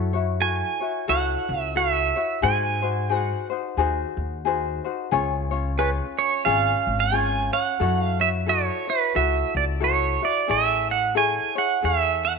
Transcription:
Already playing: F#2 E4 F#4 A4 C#5
0.13 E4 F#4 C#5
0.40 E4 F#4 A4 C#5 G#5
0.80 E4 F#4 C#5
1.08 C#2 E4 F#4 A4 C#5 F#5
1.49 C#2
1.61 E5
1.75 E4 F#4 A4 C#5 E5
2.16 E4 F#4 C#5
2.42 G#2 D#4 F#4 G#4 C5 G#5
2.82 D#4 F#4 C5
3.09 D#4 F#4 G#4 C5
3.15 F#5
3.50 D#4 F#4 C5
3.77 D#2 D#4 F#4 G#4 C5
4.17 D#2
4.45 D#4 F#4 G#4 C5
4.84 D#4 F#4 C5
5.11 C#2 C#4 F4 G#4 C#5
5.51 C#4 F4 C#5
5.78 C#4 F4 G#4 B4 C#5
6.18 C#5
6.45 G#1 C#4 F4 G#4 C#5 F5
6.87 G#1
7.00 G#5
7.12 C#4 F4 G#4 C#5
7.53 C#4 C#5 F#5
7.80 F#2 E4 F#4 A4 C#5
8.02 F5
8.19 E4 F#4 C#5 E5
8.46 E4 F#4 A4 C#5
8.87 E4 F#4 B4 C#5
9.15 C#2 E4 F#4 A4 E5
9.55 C#2 D5
9.80 E4 F#4 A4 C#5
10.21 E4 F#4 D5
10.47 A1 E4 G#4 A4 C#5 E5
10.91 F#5
11.15 E4 G#4 A4 C#5 G#5
11.55 E4 G#4 C#5 F#5
11.82 E2 E4 G#4 A4 C#5 E5
12.25 F#5

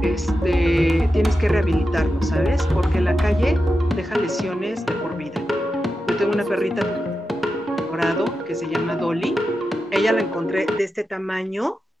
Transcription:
0.04 D#2 C#4 D#4 F4 F#4 A#4, high conga, djembe tone
0.28 D#4, high conga, djembe tone
0.42 C#4 F4 F#4 C#5, high conga
0.52 C#4, djembe tone
0.66 A#4
0.76 C#4 F4 F#4 A#4, djembe tone, low conga
0.90 D#4, djembe slap
1.00 A#3, djembe tone
1.14 C#4 F4 F#4 D#5
1.25 A#3, djembe slap, djembe tone
1.49 C#4 F4 F#4 A#4, djembe tone, low conga
1.63 A#4, high conga
1.72 C#4 F4 F#4 A#4, djembe tone, high conga
1.87 F4
1.97 C#4 D#4 F4 F#4 A#4, high conga, djembe tone
2.21 D#4, djembe tone, high conga
2.35 C#4 F4 F#4 C#5, high conga, low conga
2.46 C#4, djembe tone
2.59 A#4, djembe slap
2.70 C#4 F4 F#4 A#4, djembe tone, low conga
2.83 D#4, djembe slap
2.94 A#3, djembe tone, high conga
3.08 C#4 F4 F#4 D#5
3.18 A#3, djembe slap, djembe tone
3.32 high conga
3.42 C#4 F4 F#4 A#4, djembe tone
3.56 A#4
3.67 C#4 F4 F#4 A#4, djembe tone
3.80 F4
3.91 A#3 C#4 F4 G#4 A#4, kick
4.15 A#3, cross-stick
4.28 C#4 F4 G#4 C#5
4.39 G#3, kick
4.53 F4
4.63 A#1 C#4 F4 G#4 A#4
4.77 A#3
4.88 F3 A#4, kick, cross-stick
5.01 C#4 F4 G#4 D#5
5.12 F3
5.36 C#2 C#4 F4 G#4 A#4, kick
5.49 F4 C#5, cross-stick
5.60 A#1 C#4 F4 G#4 A#4
5.74 C#4
5.84 A#3 C#4 F4 G#4 A#4, kick
5.98 A#4
6.09 A#3, cross-stick
6.22 C#4 F4 G#4 C#5
6.33 G#3 A#4, kick
6.47 F4
6.57 A#1 C#4 F4 G#4 A#4
6.71 A#3
6.81 F3 D#5, kick, cross-stick
6.95 C#4 F4 G#4 D#5
7.05 C#2 F3
7.30 C#4 F4 G#4 A#4, kick
7.43 F4, cross-stick
7.54 C#4 F4 G#4 A#4
7.67 C#4 C#5
7.78 C#4 D#4 F4 F#4 A#4, kick
8.02 D#4, cross-stick
8.16 C#4 F4 F#4 C#5
8.27 C#4, kick
8.40 A#4
8.51 D#2 C#4 F4 F#4 A#4
8.64 D#4
8.75 A#3, kick, cross-stick
8.88 C#4 F4 F#4 D#5
8.99 A#3
9.23 F#2 C#4 F4 F#4 A#4, kick
9.37 A#4, cross-stick
9.47 D#2 C#4 F4 F#4 A#4
9.61 F4
9.71 C#4 D#4 F4 F#4 A#4, kick
9.96 D#4, cross-stick
10.09 C#4 F4 F#4 C#5
10.20 C#4, kick
10.33 A#4
10.44 D#2 C#4 F4 F#4 A#4
10.58 D#4
10.68 A#1 A#3, kick, cross-stick

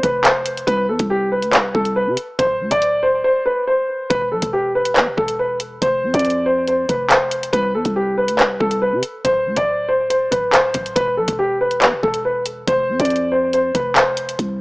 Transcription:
0.03 F1 B4, kick, closed hi-hat
0.25 C5, clap, closed hi-hat
0.46 closed hi-hat
0.57 closed hi-hat
0.67 C2 B4, kick, closed hi-hat
0.89 E2 A4
0.99 C2, kick, closed hi-hat
1.10 G4
1.32 B4
1.42 D2, closed hi-hat
1.53 clap, closed hi-hat
1.59 C2
1.74 C2 A4, kick
1.85 closed hi-hat
1.96 B4
2.07 C3
2.17 closed hi-hat
2.39 D1 C5, kick, closed hi-hat
2.60 D2
2.71 D1 D5, kick, closed hi-hat
2.82 closed hi-hat
3.03 C5
3.24 C5
3.46 B4
3.67 C5
4.10 E1 B4, kick, closed hi-hat
4.32 B1 A4
4.42 E1, kick, closed hi-hat
4.53 G4
4.75 B4
4.85 closed hi-hat
4.96 E2, clap, closed hi-hat
5.07 E1
5.17 E1 A4, kick
5.28 closed hi-hat
5.39 B4
5.60 closed hi-hat
5.82 F1 C5, kick, closed hi-hat
6.03 F2
6.14 F2 D5, kick, closed hi-hat
6.19 closed hi-hat
6.25 closed hi-hat
6.30 closed hi-hat
6.46 C5
6.68 C5, closed hi-hat
6.89 F1 B4, kick, closed hi-hat
7.10 C5, clap, closed hi-hat
7.31 closed hi-hat
7.43 closed hi-hat
7.53 C2 B4, kick, closed hi-hat
7.75 E2 A4
7.85 C2, kick, closed hi-hat
7.96 G4
8.18 B4
8.28 D2, closed hi-hat
8.39 clap, closed hi-hat
8.44 C2
8.60 C2 A4, kick
8.71 closed hi-hat
8.82 B4
8.92 C3
9.03 closed hi-hat
9.25 D1 C5, kick, closed hi-hat
9.46 D2
9.56 D1 D5, kick, closed hi-hat
9.89 C5
10.10 C5, closed hi-hat
10.31 D1 B4, kick, closed hi-hat
10.53 E1 C5, clap, closed hi-hat
10.64 D1
10.74 D1, kick, closed hi-hat
10.86 closed hi-hat
10.96 E1 B4, kick, closed hi-hat
11.17 B1 A4
11.28 E1, kick, closed hi-hat
11.39 G4
11.61 B4
11.71 closed hi-hat
11.82 E2, clap, closed hi-hat
11.93 E1
12.03 E1 A4, kick
12.14 closed hi-hat
12.25 B4
12.46 closed hi-hat
12.68 F1 C5, kick, closed hi-hat
12.89 F2
13.00 F2 D5, kick, closed hi-hat
13.05 closed hi-hat
13.10 closed hi-hat
13.16 closed hi-hat
13.32 C5
13.53 C5, closed hi-hat
13.75 F1 B4, kick, closed hi-hat
13.96 C5, clap, closed hi-hat
14.17 closed hi-hat
14.29 closed hi-hat
14.39 C2, kick, closed hi-hat

